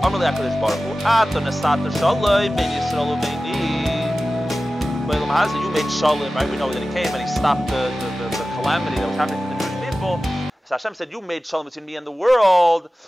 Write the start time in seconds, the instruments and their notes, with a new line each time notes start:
Already playing: accordion G4 D5 D6
0.01 picked electric bass G1, steel-string acoustic guitar G2 D3 G3 B3 D4 G4, vibraphone G5, kick, ride, tambourine
0.06 accordion B4
0.20 tambourine
0.32 steel-string acoustic guitar B3 D4 G4, vibraphone E5, ride, tambourine
0.37 steel-string acoustic guitar G3
0.65 steel-string acoustic guitar G2 D3 G3 B3 D4 G4, vibraphone D5, snare, ride, tambourine
0.84 tambourine
0.99 overdriven electric guitar G2 D3 G3 B3 D4 G4, ride, tambourine
1.16 tambourine
1.30 picked electric bass G1, steel-string acoustic guitar G3 B3 D4 G4, kick, ride, tambourine
1.48 tambourine
1.62 picked electric bass G1, steel-string acoustic guitar G3 B3 D4 G4, ride, tambourine
1.79 tambourine
1.93 picked electric bass F#1, steel-string acoustic guitar D3 G3 B3 D4 G4, vibraphone E5, snare, ride, tambourine
2.26 picked electric bass E1, steel-string acoustic guitar G3 B3 D4 G4, kick, ride, tambourine
2.43 tambourine
2.55 picked electric bass E1, steel-string acoustic guitar E2 B2 E3 B3 E4 G#4, accordion E5 G#5 E6, vibraphone F#5, kick, crash
2.76 tambourine
2.88 steel-string acoustic guitar E3 B3 E4 G#4, ride, tambourine
3.20 steel-string acoustic guitar E2 B2 E3 B3 E4 G#4, vibraphone G#5, snare, ride, tambourine
3.53 picked electric bass C#2, overdriven electric guitar E2 B2 E3 B3 E4 G#4, ride, tambourine
3.83 picked electric bass B1, steel-string acoustic guitar E3 B3 E4 G#4, vibraphone E5, kick, ride, tambourine
4.02 tambourine
4.17 steel-string acoustic guitar E3 B3 E4 G#4, ride, tambourine
4.34 tambourine
4.48 steel-string acoustic guitar E2 B2 E3 B3 E4 G#4, vibraphone G#5, snare, ride, tambourine
4.66 tambourine
4.80 picked electric bass C#2, steel-string acoustic guitar E3 B3 E4 G#4, kick, ride, tambourine
4.97 tambourine
5.11 picked electric bass D2, steel-string acoustic guitar D3 F#3 A3 D4 F#4, accordion A4 D5 F#5 A5, vibraphone A5, kick, ride
5.30 tambourine
5.44 steel-string acoustic guitar A3 D4 F#4, vibraphone C#6, ride, tambourine
5.74 steel-string acoustic guitar D3 F#3 A3 D4 F#4, snare, ride, tambourine
6.08 overdriven electric guitar D3 F#3 A3 D4 F#4, ride, tambourine
6.38 picked electric bass D2, steel-string acoustic guitar F#3 A3 D4 F#4, kick, ride, tambourine
6.57 tambourine
6.72 steel-string acoustic guitar A3 D4 F#4, ride, tambourine
6.90 tambourine
7.03 steel-string acoustic guitar D3 F#3 A3 D4 F#4, vibraphone F#5, snare, ride, tambourine
7.34 picked electric bass C#2, steel-string acoustic guitar A3 D4 F#4, kick, ride, tambourine
7.53 tambourine
7.67 picked electric bass C2, steel-string acoustic guitar C3 G3 C4 D4 G4, accordion C5 G5, vibraphone G5, kick, ride
7.85 tambourine
7.98 steel-string acoustic guitar C4 D4 G4, ride, tambourine
8.31 steel-string acoustic guitar C3 G3 C4 D4 G4, vibraphone A5, snare, ride, tambourine
8.64 picked electric bass A1, overdriven electric guitar C3 G3 C4 D4 G4, ride, tambourine
8.95 picked electric bass G2, steel-string acoustic guitar G3 C4 D4 G4, vibraphone G5, kick, ride, tambourine
9.14 tambourine
9.27 steel-string acoustic guitar C4 D4 G4, vibraphone A5, ride, tambourine
9.46 tambourine
9.59 steel-string acoustic guitar C3 G3 C4 D4 G4, snare, ride, tambourine
9.78 tambourine
9.91 picked electric bass G#1, steel-string acoustic guitar C4 D4 G4, kick, ride, tambourine
10.10 tambourine
10.23 picked electric bass G1, steel-string acoustic guitar G2 D3 G3 B3 D4 G4, accordion B4 D5 D6, vibraphone G5, kick, ride
10.42 tambourine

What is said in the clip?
Amr Le'akadosh Baruch Hu Ato Nesata Shalom Ben Yisrael Uveini. Bailam Haza, you made Shalom, right? We know that he came and he stopped the, the, the, the calamity that was happening to the Jewish people. So Hashem said, You made Shalom between me and the world.